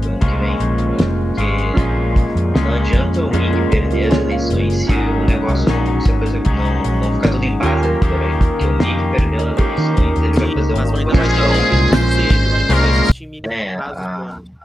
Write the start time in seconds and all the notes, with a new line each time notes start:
Already playing: G#1 A#2 G#3 C#4 F4 G#4 C5
0.03 closed hi-hat
0.21 C2 A#2 G#3 C#4 F4, kick, closed hi-hat
0.60 A#1, closed hi-hat
0.78 closed hi-hat
0.99 F1, snare, closed hi-hat
1.37 G#1 G#3 C#4 F4, closed hi-hat
1.58 closed hi-hat
1.74 A#1 A#2 G#3 C#4 F4 G#4, kick
1.78 D#5, closed hi-hat
2.16 kick, closed hi-hat
2.35 F2, closed hi-hat
2.54 C#2 A#2 G#3 C#4 F4, snare, closed hi-hat
2.93 F2, kick, closed hi-hat
3.14 closed hi-hat
3.31 F2 A#2 G#3 C#4 F4 G#4, closed hi-hat
3.53 F4 A#4
3.72 C#2 G#4 C#5, kick, closed hi-hat
3.91 F4 A#4, closed hi-hat
4.10 C#4 F4 G#4 C#5, snare, closed hi-hat
4.32 A#4 F5
4.50 F#1, closed hi-hat
4.70 closed hi-hat
4.87 G#1 G#2 F#3 C#4 D#4 F#4, kick, closed hi-hat
4.91 A#4
5.28 kick, closed hi-hat
5.48 C2, closed hi-hat
5.67 A#1 G#2 F#3 C#4 D#4, snare, closed hi-hat
5.86 closed hi-hat
6.05 G#1, kick, closed hi-hat
6.26 closed hi-hat
6.45 C2 G#2 F#3 C#4 D#4, kick, closed hi-hat
6.65 closed hi-hat
6.84 A#1, closed hi-hat
7.03 closed hi-hat
7.23 G#1, snare, closed hi-hat
7.60 D#2 C#4 F4 G4, closed hi-hat
7.65 A#3 A#4
7.83 closed hi-hat
8.02 D#2 D#3 A#3 C#4 G4, kick, closed hi-hat
8.41 kick, closed hi-hat
8.61 C#2, closed hi-hat
8.79 F2 D#3 A#3 C#4 G4, snare, closed hi-hat
9.18 D#2, kick, closed hi-hat
9.39 A#4 D#5, closed hi-hat
9.57 D#3 A#3 C#4 G4 C#5, kick, closed hi-hat
9.77 D#3 D#4 A#4
9.97 D#2, kick, closed hi-hat
10.16 D#2, closed hi-hat
10.36 snare, closed hi-hat
10.55 C#2
10.74 G#1, closed hi-hat
10.95 closed hi-hat
11.12 A#1 A#2 G#3 C#4 F4 G#4, kick, crash
11.16 C#4 F4 G#4 C5
11.54 closed hi-hat
11.72 C2
11.91 A#1 C5, snare, closed hi-hat, tambourine
12.30 G#1, kick, closed hi-hat
12.69 C2 A#2 G#3 C#4 F4 A#4, closed hi-hat
13.08 closed hi-hat